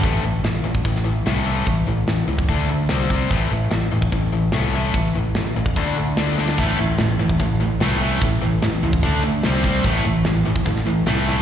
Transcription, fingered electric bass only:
\new Staff \with { instrumentName = "Fingered electric bass" } { \clef bass \time 4/4 \key a \minor \tempo 4 = 147 a,,8 a,,8 a,,8 a,,8 a,,4 c,4 | a,,8 a,,8 a,,8 cis,8 d,4 c,4 | a,,8 a,,8 a,,8 a,,8 a,,4 c,4 | a,,8 a,,8 a,,8 a,,8 d,4 d,4 |
a,,8 a,,8 a,,8 a,,8 a,,4 c,4 | a,,8 a,,8 a,,8 cis,8 d,4 c,4 | a,,8 a,,8 a,,8 a,,8 a,,4 c,4 | }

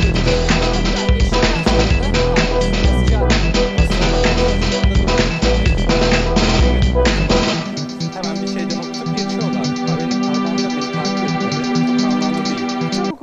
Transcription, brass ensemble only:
\new Staff \with { instrumentName = "Brass ensemble" } { \time 4/4 \key e \minor \tempo 4 = 128 r8 <b e' g' b'>8. <b e' g' b'>16 r8 <b e' g' b'>16 r8 <b e' g' b'>16 r8 <b e' g' b'>16 r16 | r8 <b e' g' b'>8. <b e' g' b'>16 r8 <b e' g' b'>16 r8 <b e' g' b'>16 r8 <b e' g' b'>16 r16 | r8 <b e' g' b'>8. <b e' g' b'>16 r8 <b e' g' b'>16 r8 <b e' g' b'>16 r8 <b e' g' b'>16 r16 | r8 <b e' g' b'>8. <b e' g' b'>16 r8 <b e' g' b'>16 r8 <b e' g' b'>16 r8 <b e' g' b'>16 r16 |
r1 | r1 | r1 | }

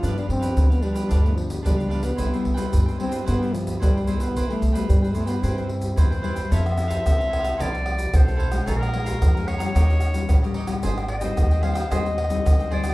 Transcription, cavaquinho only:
\new Staff \with { instrumentName = "Cavaquinho" } { \time 4/4 \key c \major \tempo 4 = 111 <d' g' b' f''>16 <g' b' f''>16 r16 <g' b' f''>8 <g' b' f''>16 <d' g' b' f''>16 <g' b' f''>16 <d' g' b' f''>16 <g' b' f''>16 r8 <d' g' b' f''>16 <g' b' f''>16 <d' g' b' f''>16 <g' b' f''>16 | <e' b' c'' g''>16 <b' c'' g''>16 r16 <b' c'' g''>8 <b' c'' g''>16 <e' b' c'' g''>16 <b' c'' g''>16 <e' b' c'' g''>16 <b' c'' g''>16 r8 <e' b' c'' g''>16 <b' c'' g''>16 <e' b' c'' g''>16 <b' c'' g''>16 | <e' b' c'' g''>16 <b' c'' g''>16 r16 <b' c'' g''>8 <b' c'' g''>16 <e' b' c'' g''>16 <b' c'' g''>16 <e' b' c'' g''>16 <b' c'' g''>16 r8 <e' b' c'' g''>16 <b' c'' g''>16 <e' b' c'' g''>16 <b' c'' g''>16 | <e' a' c'' f''>16 <a' c'' f''>16 r16 <a' c'' f''>8 <a' c'' f''>16 <e' a' c'' f''>16 <a' c'' f''>16 <e' a' c'' f''>16 <a' c'' f''>16 r8. <a' c'' f''>16 <e' a' c'' f''>16 <a' c'' f''>16 |
<aes' des'' f'' bes''>16 <des'' f'' bes''>16 r16 <des'' f'' bes''>8 <des'' f'' bes''>16 <aes' des'' f'' bes''>16 <des'' f'' bes''>16 <ees' g' des'' ees''>16 <g' des'' ees''>16 r8. <g' des'' ees''>16 <ees' g' des'' ees''>16 <g' des'' ees''>16 | <aes' c'' ees'' g''>16 <c'' ees'' g''>16 r16 <c'' ees'' g''>8 <c'' ees'' g''>16 <aes' c'' ees'' g''>16 <c'' ees'' g''>16 <aes' c'' ees'' g''>16 <c'' ees'' g''>16 r8. <c'' ees'' g''>16 <aes' c'' ees'' g''>16 <c'' ees'' g''>16 | }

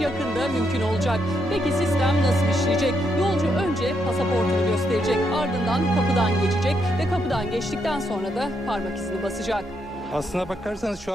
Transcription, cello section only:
\new Staff \with { instrumentName = "Cello section" } { \time 4/4 \key fis \minor \tempo 4 = 66 e'4 d'2~ d'8. b16 | cis'4. a'16 fis'16 gis'4. fis'8 | fis'4 eis'2~ eis'8 r8 | }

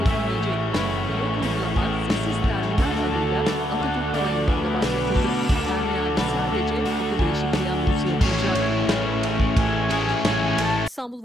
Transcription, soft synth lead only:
\new Staff \with { instrumentName = "Soft synth lead" } { \time 4/4 \key a \major \tempo 4 = 88 e''4 r2. | a'4. fis''8 d''8 b'4. | a'2. r4 | cis''4. r8 gis''4 gis''8 a''8 | }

